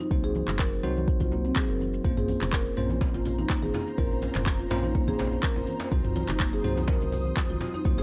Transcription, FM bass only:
0, 0, Header, 1, 2, 480
1, 0, Start_track
1, 0, Key_signature, -5, "minor"
1, 0, Tempo, 483871
1, 109, Time_signature, 4, 2, 24, 8
1, 7964, End_track
2, 0, Start_track
2, 0, Title_t, "FM bass"
2, 0, Program_c, 0, 39
2, 109, Note_on_c, 0, 36, 99
2, 424, Note_off_c, 0, 36, 0
2, 477, Note_on_c, 0, 30, 105
2, 782, Note_off_c, 0, 30, 0
2, 831, Note_on_c, 0, 36, 87
2, 1145, Note_off_c, 0, 36, 0
2, 1198, Note_on_c, 0, 36, 88
2, 1503, Note_off_c, 0, 36, 0
2, 1678, Note_on_c, 0, 30, 86
2, 1983, Note_off_c, 0, 30, 0
2, 2029, Note_on_c, 0, 34, 99
2, 2344, Note_off_c, 0, 34, 0
2, 2399, Note_on_c, 0, 29, 108
2, 2703, Note_off_c, 0, 29, 0
2, 2751, Note_on_c, 0, 34, 92
2, 3065, Note_off_c, 0, 34, 0
2, 3116, Note_on_c, 0, 34, 88
2, 3422, Note_off_c, 0, 34, 0
2, 3597, Note_on_c, 0, 34, 81
2, 3680, Note_off_c, 0, 34, 0
2, 3950, Note_on_c, 0, 34, 100
2, 4265, Note_off_c, 0, 34, 0
2, 4318, Note_on_c, 0, 29, 105
2, 4623, Note_off_c, 0, 29, 0
2, 4670, Note_on_c, 0, 34, 93
2, 4985, Note_off_c, 0, 34, 0
2, 5039, Note_on_c, 0, 34, 89
2, 5343, Note_off_c, 0, 34, 0
2, 5521, Note_on_c, 0, 34, 83
2, 5602, Note_off_c, 0, 34, 0
2, 5870, Note_on_c, 0, 36, 97
2, 6185, Note_off_c, 0, 36, 0
2, 6239, Note_on_c, 0, 30, 105
2, 6544, Note_off_c, 0, 30, 0
2, 6590, Note_on_c, 0, 36, 90
2, 6905, Note_off_c, 0, 36, 0
2, 6959, Note_on_c, 0, 36, 88
2, 7263, Note_off_c, 0, 36, 0
2, 7438, Note_on_c, 0, 36, 85
2, 7520, Note_off_c, 0, 36, 0
2, 7790, Note_on_c, 0, 36, 100
2, 7964, Note_off_c, 0, 36, 0
2, 7964, End_track
0, 0, End_of_file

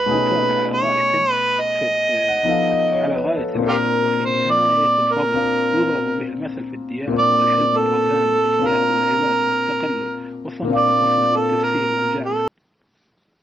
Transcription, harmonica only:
0, 0, Header, 1, 2, 480
1, 0, Start_track
1, 0, Key_signature, -2, "major"
1, 0, Tempo, 879765
1, 45, Time_signature, 4, 2, 24, 8
1, 3885, Tempo, 887574
1, 6782, End_track
2, 0, Start_track
2, 0, Title_t, "Harmonica"
2, 0, Program_c, 0, 22
2, 0, Note_on_c, 0, 71, 81
2, 369, Note_off_c, 0, 71, 0
2, 404, Note_on_c, 0, 73, 93
2, 720, Note_off_c, 0, 73, 0
2, 720, Note_on_c, 0, 71, 93
2, 875, Note_on_c, 0, 75, 93
2, 883, Note_off_c, 0, 71, 0
2, 1821, Note_off_c, 0, 75, 0
2, 2008, Note_on_c, 0, 65, 52
2, 2008, Note_on_c, 0, 67, 52
2, 2008, Note_on_c, 0, 70, 75
2, 2045, Note_off_c, 0, 65, 0
2, 2055, Note_off_c, 0, 67, 0
2, 2320, Note_on_c, 0, 72, 84
2, 2329, Note_off_c, 0, 70, 0
2, 2455, Note_on_c, 0, 74, 91
2, 2463, Note_off_c, 0, 72, 0
2, 2796, Note_on_c, 0, 70, 76
2, 2805, Note_off_c, 0, 74, 0
2, 3414, Note_off_c, 0, 70, 0
2, 3922, Note_on_c, 0, 74, 95
2, 4235, Note_on_c, 0, 69, 93
2, 4243, Note_off_c, 0, 74, 0
2, 4723, Note_on_c, 0, 70, 80
2, 4731, Note_off_c, 0, 69, 0
2, 5669, Note_off_c, 0, 70, 0
2, 5852, Note_on_c, 0, 74, 81
2, 6178, Note_on_c, 0, 69, 73
2, 6186, Note_off_c, 0, 74, 0
2, 6325, Note_on_c, 0, 70, 73
2, 6334, Note_off_c, 0, 69, 0
2, 6633, Note_off_c, 0, 70, 0
2, 6664, Note_on_c, 0, 69, 78
2, 6782, Note_off_c, 0, 69, 0
2, 6782, End_track
0, 0, End_of_file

